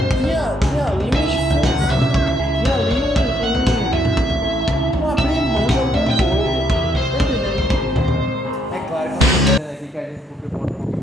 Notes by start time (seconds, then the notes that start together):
Already playing: F#2 G#3 C4 D#4 G#4 C5
0.11 G#1, kick
0.24 floor tom
0.36 G#1 G#3 C4 D#4 G#4
0.61 C#2 G#2 D#3 G#3 C4 D#4 G#4, kick, snare
0.87 C2 G#3 C4 D#4 G#4, mid tom
1.00 floor tom
1.12 C#2 C#3 G#3 C#4 E4 G#4 E5, kick, floor tom
1.37 C#2 C#4 E4 G#4
1.50 floor tom
1.63 C#2 G#3 C#4 E4 G#4 F#5, kick, snare, mid tom
1.88 C3 E5, floor tom
2.02 mid tom
2.14 C#2, kick
2.27 floor tom
2.39 C#2 C#4 E4 G#4
2.64 F#2 C#3 G#3 C#4 E4 G#4 C#5, kick
2.90 G#1 C#4 E4 G#4 C#5, floor tom
3.15 A1 A2 E3 C4 E4 A4 E5, kick, floor tom
3.41 A1 C4 E4 A4 F#5
3.55 floor tom
3.66 A1 E3 C4 E4 A4, kick, snare, mid tom
3.92 F#2 E5, floor tom
4.05 mid tom
4.17 A1, kick
4.30 floor tom
4.42 A1 C4 E4 A4
4.67 C#2 A2 E3 C4 E4 A4, kick
4.93 A1 C4 E4 A4, floor tom
5.18 C2 C3 G3 C4 E4 G4 E5, kick, floor tom
5.44 C2 C4 E4 G4
5.56 floor tom
5.69 C2 G3 C4 E4 G4 F#5, kick, snare, mid tom
5.94 A2 E5, floor tom
6.06 G5, mid tom
6.19 C2 E5, kick
6.32 floor tom
6.44 C2 C4 E4 G4
6.69 E2 C3 G3 C4 E4 G4, kick
6.94 C2 C4 E4 G4 C5, floor tom
7.19 G#1 G#2 D#3 G#3 C4 D#4 G#4, kick, floor tom
7.44 G#1 G#3 C4 D#4 G#4
7.58 floor tom
7.69 G#1 G#3 C4 D#4 G#4, kick
7.96 D#2, floor tom, mid tom
8.08 mid tom
8.45 G#3 C4 D#4 G#4
8.70 G#2 D#3 G#3 C4 D#4 G#4
8.95 G#3 C4 D#4 G#4
9.21 C#2 C#3 G#3, kick, crash
9.34 C#2 C#3 G#3
9.47 C#5, ride